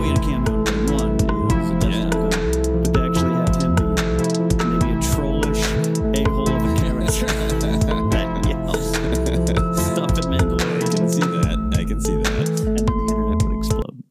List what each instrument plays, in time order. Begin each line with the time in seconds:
Already playing: synth keys C3 E3 A3 E4, french horn section C3 E3 A3 E4, tine electric piano A3 C6, downlifter
0.05 808-style bass E2
0.16 808-style bass A1, synth keys C3 E3 A3 E4, kick, closed hi-hat
0.46 808-style bass A1, tine electric piano A4, kick, cross-stick, closed hi-hat
0.67 clap, closed hi-hat
0.87 synth keys C3 E3 A3 E4, closed hi-hat
0.99 closed hi-hat
1.08 tine electric piano A3
1.19 808-style bass A1, kick, closed hi-hat
1.29 tine electric piano C6, cross-stick
1.40 808-style bass A2
1.49 808-style bass F1, synth keys C3 F3 A3 E4, tine electric piano F3, french horn section F3, kick, closed hi-hat
1.81 808-style bass F1, synth keys C3 F3 A3 E4, kick, closed hi-hat
2.11 synth keys C3 F3 A3 E4, tine electric piano A4, cross-stick, closed hi-hat
2.32 clap, closed hi-hat
2.43 808-style bass C2
2.53 closed hi-hat
2.64 closed hi-hat
2.74 tine electric piano F3
2.85 closed hi-hat
2.94 808-style bass F1, tine electric piano E6, kick, cross-stick
3.15 808-style bass F2, synth keys C3 F3 A3 E4, tine electric piano F3, closed hi-hat
3.46 808-style bass F1, synth keys C3 F3 A3 E4, kick, closed hi-hat
3.53 closed hi-hat
3.60 closed hi-hat
3.68 808-style bass F2
3.77 808-style bass C2, tine electric piano A4, kick, cross-stick, closed hi-hat
3.98 808-style bass G#1, clap, closed hi-hat
4.09 808-style bass C2
4.18 synth keys C3 F3 A3 E4, closed hi-hat
4.24 closed hi-hat
4.30 closed hi-hat
4.35 closed hi-hat
4.39 tine electric piano F3
4.50 808-style bass F1, kick, closed hi-hat
4.60 tine electric piano E6, cross-stick, clap
4.80 808-style bass A1, synth keys C3 E3 A3 E4, french horn section E3, tine electric piano A3, kick, closed hi-hat
5.01 808-style bass C2
5.12 808-style bass G#1, synth keys C3 E3 A3 E4, kick, closed hi-hat
5.42 synth keys C3 E3 A3 E4, tine electric piano A4, cross-stick, closed hi-hat
5.63 clap, closed hi-hat
5.75 808-style bass E3
5.84 closed hi-hat
5.95 closed hi-hat
6.00 808-style bass G#1
6.05 tine electric piano A3
6.16 closed hi-hat
6.25 808-style bass A1, tine electric piano C6, kick, cross-stick
6.45 synth keys C3 E3 A3 E4, tine electric piano A3, closed hi-hat
6.67 808-style bass E2
6.78 808-style bass A1, synth keys C3 E3 A3 E4, kick, closed hi-hat
7.08 808-style bass A1, tine electric piano A4, kick, cross-stick, closed hi-hat
7.29 clap, closed hi-hat
7.49 synth keys C3 E3 A3 E4, closed hi-hat
7.61 closed hi-hat
7.70 tine electric piano A3
7.81 808-style bass A1, kick, closed hi-hat
7.91 tine electric piano C6, cross-stick
8.02 808-style bass A2
8.11 808-style bass F1, synth keys C3 F3 A3 E4, french horn section C3 F3 A3 E4, tine electric piano F3, kick, closed hi-hat
8.43 808-style bass F1, synth keys C3 F3 A3 E4, kick, closed hi-hat
8.73 synth keys C3 F3 A3 E4, tine electric piano A4, cross-stick, closed hi-hat
8.95 clap, closed hi-hat
9.05 808-style bass C2
9.15 closed hi-hat
9.26 closed hi-hat
9.36 tine electric piano F3
9.47 closed hi-hat
9.57 808-style bass F1, tine electric piano E6, kick, cross-stick
9.77 808-style bass F2, synth keys C3 F3 A3 E4, tine electric piano F3, closed hi-hat
10.08 808-style bass F1, synth keys C3 F3 A3 E4, kick, closed hi-hat
10.15 closed hi-hat
10.22 closed hi-hat
10.30 808-style bass F2
10.39 808-style bass C2, tine electric piano A4, kick, cross-stick, closed hi-hat
10.60 clap, closed hi-hat
10.80 synth keys C3 F3 A3 E4, closed hi-hat
10.86 closed hi-hat
10.92 closed hi-hat
10.97 closed hi-hat
11.01 tine electric piano F3
11.13 closed hi-hat
11.22 tine electric piano E6, cross-stick, clap
11.43 808-style bass A1, tine electric piano A3, kick, closed hi-hat
11.63 808-style bass C2
11.74 808-style bass G#1, kick, closed hi-hat
12.05 tine electric piano A4, closed hi-hat
12.26 clap, closed hi-hat
12.37 808-style bass E3
12.46 closed hi-hat
12.57 closed hi-hat
12.62 808-style bass G#1
12.67 tine electric piano A3
12.78 closed hi-hat
12.88 808-style bass A1, tine electric piano C6, kick
13.08 tine electric piano A3, closed hi-hat
13.29 808-style bass E2
13.40 808-style bass A1, kick, closed hi-hat
13.70 808-style bass A1, tine electric piano A4, kick, closed hi-hat